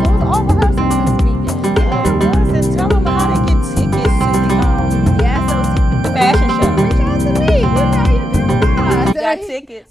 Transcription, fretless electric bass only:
X:1
M:4/4
L:1/8
Q:"Swing 16ths" 1/4=105
K:Cm
V:1 name="Fretless electric bass" clef=bass
C,,4- C,, z2 E,, | C,,4 z G,,, C,,2- | C,,4- C,, z2 E,, | C,,4 z G,,, C,,2 |]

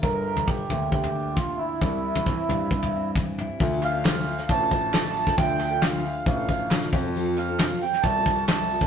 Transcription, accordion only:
X:1
M:4/4
L:1/8
Q:1/4=135
K:Dm
V:1 name="Accordion"
B2 G2 G2 F E- | E6 z2 | z f3 a2 a2 | g2 f2 f3 z |
z f2 g a2 a2 |]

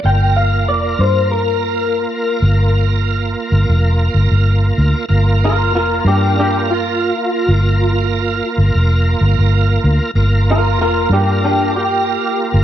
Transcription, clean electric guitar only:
X:1
M:4/4
L:1/8
Q:"Swing 16ths" 1/4=95
K:Gm
V:1 name="Clean electric guitar"
g f d c B4- | B6 z2 | z [FB] [FB] [DG] [DG] F3- | F3 z4 z |
z [FB] [FB] [DG] [DG] G3 |]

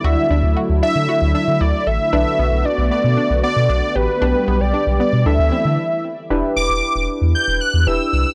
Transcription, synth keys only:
X:1
M:4/4
L:1/8
Q:1/4=115
K:Em
V:1 name="Synth keys"
[DEF]8 | [DAB]8 | [DGB]4 [DEA]2 z2 | [DEGB]6 [DEGB]2 |]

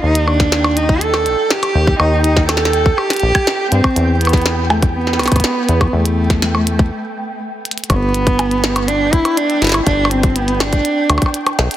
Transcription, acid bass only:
X:1
M:4/4
L:1/8
Q:1/4=122
K:G
V:1 name="Acid bass" clef=bass
_E,,4- E,, _B,,, z E,, | _E,,4 z _B,,, z G,, | E,,4- E,, B,,, z E,, | E,,4 z4 |
G,,,4- G,,, D,,, z G,,, | G,,,4 z D,, z B,,, |]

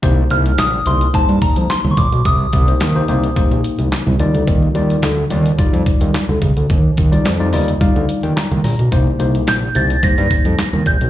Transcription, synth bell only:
X:1
M:4/4
L:1/16
Q:1/4=108
K:Cm
V:1 name="Synth bell"
z2 f'2 e'2 c'2 =a2 b2 c'3/2 _d'/2 =d'2 | e'8 z8 | z16 | z16 |
z4 g'2 =a'2 b'6 g'2 |]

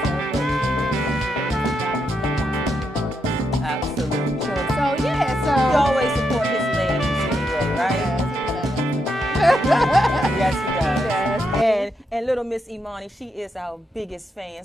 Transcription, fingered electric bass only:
X:1
M:4/4
L:1/16
Q:1/4=103
K:Clyd
V:1 name="Fingered electric bass" clef=bass
D,, z D,2 C,,2 D,, D,, z2 D,,2 z2 A,,, D, | D,,2 D,, z A,,, z A,,, C,,2 z2 C,, D,2 z2 | D,, z D,2 C,,2 D,, D,, z2 D,,2 z2 A,,, D, | D,,2 D,, z A,,, z A,,, C,,2 z2 C,, D,2 z2 |
D,, z D,2 C,,2 D,, D,, z2 D,,2 z2 A,,, D, |]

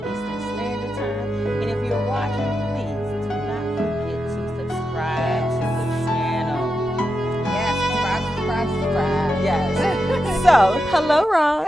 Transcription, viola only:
X:1
M:4/4
L:1/8
Q:1/4=65
K:F#m
V:1 name="Viola"
B2 G2 B2 G2- | G2 F2 E2 F G | B2 A G A2 B2 |]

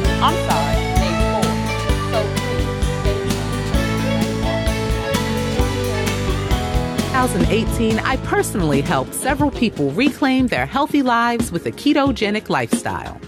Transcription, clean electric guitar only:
X:1
M:4/4
L:1/8
Q:1/4=130
K:Amix
V:1 name="Clean electric guitar"
[A,,E,A,CA] [A,CA] [E,A,CA] [A,,E,A,CA] [E,A,CA] [A,CA] [A,,E,A,CA] [A,CA] | [G,,D,G,B,DG] [G,B,DG] [G,B,DG] [G,,D,G,B,DG] [G,B,DG] [G,B,DG] [G,,D,G,B,DG] [G,B,DG] | [A,,E,A,CA] [A,CA] [E,A,CA] [A,,E,A,CA] [E,A,CA] [A,CA] [A,,E,A,CA] [A,CA] | [G,,D,G,B,DG] [G,B,DG] [G,B,DG] [G,,D,G,B,DG] [E,,B,,E,^G,B,F] [E,G,B,F] [E,,B,,E,G,B,F] [E,G,B,F] |
[A,,E,A,CE] [A,CE] [A,,E,A,CE] [A,CE] [E,A,CE] [A,,E,A,CE] [E,A,CE] [A,CE] | [G,,D,G,B,DG] [G,B,DG] [G,,D,G,B,DG] [G,B,DG] [G,B,DG] [G,,D,G,B,DG] [G,B,DG] [G,B,DG] |]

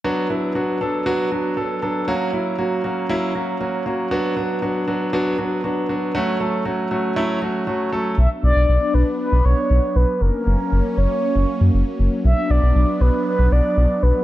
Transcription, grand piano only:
X:1
M:4/4
L:1/8
Q:1/4=118
K:Bm
V:1 name="Grand piano"
[F,B,DF] [F,B,DE] [F,B,DF] [F,B,DA] [F,B,DF] [F,B,DF] [F,B,DA] [F,B,DA] | [F,^A,CF] [F,A,CE] [F,A,CF] [F,A,CF] [F,A,CE] [F,A,CF] [F,A,CF] [F,A,CF] | [F,B,DF] [F,B,DF] [F,B,DF] [F,B,DF] [F,B,DF] [F,B,DF] [F,B,DF] [F,B,DF] | [F,A,CF] [F,A,CA] [F,A,CF] [F,A,CF] [F,A,CE] [F,A,CF] [F,A,CF] [F,A,CA] |
z8 | z8 | z8 |]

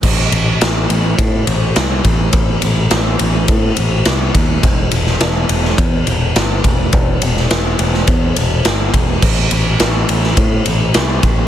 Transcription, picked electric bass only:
X:1
M:4/4
L:1/8
Q:1/4=104
K:Am
V:1 name="Picked electric bass" clef=bass
A,,, A,,, A,,, A,,, A,, A,,, C,, A,,, | A,,, A,,, A,,, A,,, A,, A,,, C,, ^D,, | E,,, E,,, E,,, E,,, E,, E,,, G,,, E,,, | E,,, E,,, E,,, E,,, E,, E,,, G,,, E,,, |
A,,, A,,, A,,, A,,, A,, A,,, C,, A,,, |]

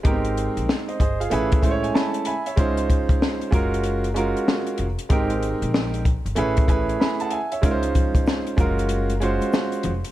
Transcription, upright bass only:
X:1
M:4/4
L:1/16
Q:"Swing 16ths" 1/4=95
K:Db
V:1 name="Upright bass" clef=bass
A,,,3 B,,, z2 =G,,,2 =A,,,2 A,,,2 z4 | D,,3 D,, z2 G,,,4- G,,, z3 F,,, z | A,,,3 B,,,4 =G,,, =A,,,2 A,,,2 z4 | D,,3 D,, z2 G,,,4- G,,, z3 F,,, z |]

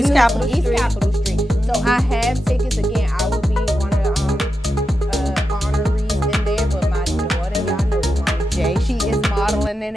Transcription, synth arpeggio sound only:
X:1
M:4/4
L:1/16
Q:1/4=124
K:C#dor
V:1 name="Synth arpeggio sound"
A z d G z G A z d G z G A z d G | z G A z d G z G A z d A z B d z | d G z G A z d G z G A z d G z G | A z d G z G A z d G z G A z d G |
z G A z d G z G A z d G z G A z |]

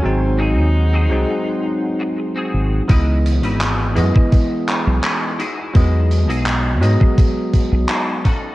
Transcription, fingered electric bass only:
X:1
M:4/4
L:1/16
Q:1/4=84
K:C#m
V:1 name="Fingered electric bass" clef=bass
G,,,3 D,,3 ^B,,, z6 z G,,, z | C,,3 G,,,3 F,, z4 B,,, z4 | E,,3 B,,,3 G,, z4 B,,, z4 |]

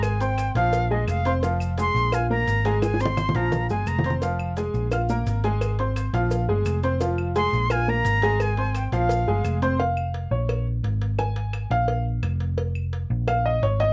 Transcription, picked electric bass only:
X:1
M:4/4
L:1/8
Q:1/4=172
K:Bbdor
V:1 name="Picked electric bass" clef=bass
A,,,3 B,,,3 F,,,2- | F,,,3 B,,,3 A,,,2- | A,,,3 B,,,2 G,,, F,,,2- | F,,,3 B,,,3 A,,,2- |
A,,,3 B,,,2 G,,, F,,,2- | F,,,3 B,,,3 A,,,2- | A,,,3 B,,,2 G,,, F,,,2- | F,,,3 B,,,3 A,,,2- |
A,,,3 B,,,3 F,,,2- | F,,,3 B,,,3 A,,,2 |]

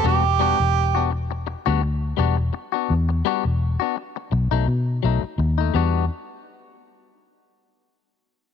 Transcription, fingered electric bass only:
X:1
M:4/4
L:1/16
Q:"Swing 16ths" 1/4=84
K:Em
V:1 name="Fingered electric bass" clef=bass
E,,,3 E,,,6 D,,3 E,,,2 z2 | E,,2 z E,,,2 z3 B,,, B,,, B,,2 B,,, z ^D,,2 | E,,2 z12 z2 |]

